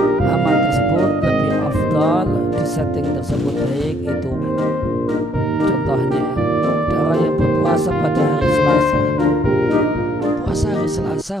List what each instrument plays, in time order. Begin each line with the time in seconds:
Already playing: tuba A#1, euphonium G4, cornet A#4
0.19 tuba C2, euphonium F4, cornet F5, concert bass drum
0.46 french horn section G3 A#3 D#4, euphonium D#4, woodwind section A#4 D#5, snare
0.71 tuba G1, euphonium D4, concert bass drum
0.96 french horn section G3 A#3 D#4, woodwind section A#4 D#5, cornet D#5, snare
1.22 tuba G#1, euphonium C4, cornet D#5, concert bass drum
1.48 french horn section G#3 C4 D#4, woodwind section C5 D#5, snare
1.61 cornet D5
1.73 tuba D#2, euphonium D#4, cornet C5, concert bass drum
2.00 french horn section G#3 C4 D#4, woodwind section C5 D#5, snare
2.13 cornet G#4
2.25 tuba A#1, euphonium D4, cornet F4, concert bass drum
2.51 french horn section F3 A#3 D4, woodwind section A#4 D5, snare
2.77 tuba F2, concert bass drum
3.02 french horn section F3 A#3 D4, woodwind section A#4 D5, snare
3.28 tuba A#1, concert bass drum, snare
3.54 french horn section F3 A#3 D4, woodwind section A#4 D5
3.80 tuba F2, concert bass drum, snare
4.05 french horn section F3 A#3 D4, woodwind section A#4 D5
4.31 tuba D#2, euphonium C4, cornet C5, concert bass drum
4.56 french horn section G3 A#3 D#4, woodwind section G4 A#4, snare
4.82 tuba A#1, euphonium A#3, concert bass drum
5.08 french horn section G3 A#3 D#4, woodwind section G4 A#4, cornet A#4, snare
5.33 tuba D#2, euphonium D#4, cornet A#4, concert bass drum
5.59 french horn section G3 A#3 D#4, woodwind section G4 A#4, snare
5.85 tuba A#1, euphonium G4, concert bass drum
6.10 french horn section G3 A#3 D#4, cornet G4, woodwind section G4 A#4, snare
6.36 tuba D#2, euphonium F4, cornet D5, concert bass drum
6.62 french horn section F3 A3 C4, euphonium D#4, woodwind section F4 A4, snare
6.87 tuba D#2, euphonium F4, concert bass drum
7.13 french horn section F3 A3 C4, woodwind section F4 A4, euphonium G4, cornet C5, snare
7.39 tuba D#2, cornet C5, concert bass drum
7.64 french horn section F3 A3 C4, woodwind section F4 A4, cornet G4, snare
7.90 tuba D#2, cornet F4, concert bass drum
8.15 french horn section F3 A3 C4, woodwind section F4 A4, snare
8.41 tuba D2, euphonium F4, cornet C5, concert bass drum
8.67 french horn section F3 A#3 D4, euphonium D#4, woodwind section F4 A#4, snare
8.92 tuba D2, euphonium D4, concert bass drum
9.18 french horn section F3 A#3 D4, euphonium F4, woodwind section F4 A#4, cornet A#4, snare
9.44 tuba A#1, euphonium G4, cornet A#4, concert bass drum
9.69 french horn section G3 A#3 D#4, euphonium D#4, woodwind section G4 D#5, snare
9.95 tuba A#1, euphonium F4, concert bass drum
10.21 french horn section G#3 A#3 D4, cornet F4, woodwind section G#4 D5, snare
10.46 tuba D#2, cornet D#4, euphonium G4, concert bass drum
10.72 french horn section G3 A#3 D#4, woodwind section G4 D#5, snare
10.98 tuba A#1, concert bass drum